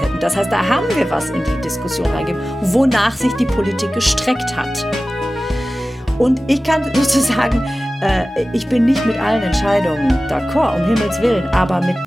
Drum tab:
HH |xxxxxxx|xxxxxxx|xxxxxxx|xxxxxxx|
SD |---oo--|---o---|---oo--|---o-o-|
BD |o----o-|o----o-|o----o-|o----o-|

HH |xxxxxxx|xxxxxxx|
SD |---o---|---o--o|
BD |o----o-|o----o-|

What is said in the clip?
hätten. Das heißt, da haben wir was in die Diskussion reingegeben, wonach sich die Politik gestreckt hat. Und ich kann sozusagen, äh, ich bin nicht mit allen Entscheidungen d'accord, um Himmels Willen, aber mit